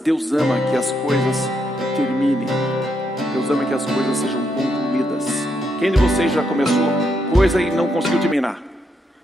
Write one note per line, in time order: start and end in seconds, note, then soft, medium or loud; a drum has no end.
0.38 0.73 C3 medium
0.38 0.73 E3 medium
0.38 0.74 G3 medium
0.38 0.73 C4 medium
0.38 0.72 G4 medium
0.73 1.08 G3 soft
0.73 1.09 C4 soft
0.73 1.08 G4 soft
1.08 1.43 C3 medium
1.08 1.43 E3 medium
1.08 1.44 G3 medium
1.08 1.43 C4 medium
1.08 1.41 G4 medium
1.43 1.77 G3 soft
1.43 1.79 C4 soft
1.43 1.78 G4 soft
1.78 2.47 E3 medium
1.78 2.47 G3 medium
1.78 2.48 C4 medium
1.78 2.48 G4 medium
2.47 2.82 C3 medium
2.47 2.83 E3 medium
2.47 2.83 G3 medium
2.47 2.82 C4 medium
2.47 2.81 G4 medium
2.82 3.18 G3 soft
2.82 3.18 C4 soft
2.82 3.17 G4 soft
3.17 3.52 D3 medium
3.17 3.53 A3 medium
3.17 3.52 D4 medium
3.17 3.51 F#4 medium
3.52 3.87 A3 soft
3.52 3.87 D4 soft
3.52 3.87 F#4 medium
3.87 4.22 D3 medium
3.87 4.22 A3 medium
3.87 4.22 D4 medium
3.87 4.21 F#4 medium
4.22 4.57 A3 soft
4.22 4.58 D4 soft
4.22 4.57 F#4 soft
4.57 5.25 D3 medium
4.57 5.26 A3 medium
4.57 5.26 D4 medium
4.57 5.27 F#4 medium
5.26 5.61 D3 medium
5.26 5.62 A3 medium
5.26 5.62 D4 medium
5.26 5.60 F#4 medium
5.61 5.97 A3 soft
5.61 5.96 D4 soft
5.61 5.96 F#4 soft
5.96 6.31 G2 medium
5.96 6.31 D3 medium
5.96 6.31 G3 medium
5.96 6.32 B3 medium
5.96 6.31 D4 medium
5.96 6.29 G4 medium
5.96 kick loud
5.96 closed hi-hat medium
6.30 6.65 G3 soft
6.30 6.66 B3 soft
6.30 6.66 D4 soft
6.30 6.65 G4 medium
6.30 closed hi-hat medium
6.66 7.00 G2 medium
6.66 7.01 D3 medium
6.66 7.01 G3 medium
6.66 7.01 B3 medium
6.66 7.00 D4 medium
6.66 6.99 G4 medium
6.66 cross-stick loud
6.66 closed hi-hat medium
7.00 7.33 G3 soft
7.00 7.34 B3 soft
7.00 7.35 D4 soft
7.00 7.35 G4 medium
7.34 8.05 G3 medium
7.34 8.04 B3 medium
7.34 8.05 D4 medium
7.34 8.06 G4 medium
7.34 kick medium
7.34 closed hi-hat medium
7.70 closed hi-hat medium
8.04 8.32 G2 medium
8.04 8.32 D3 medium
8.04 8.32 G3 medium
8.04 8.32 B3 medium
8.04 8.32 D4 medium
8.04 8.32 G4 medium
8.04 cross-stick medium
8.04 closed hi-hat medium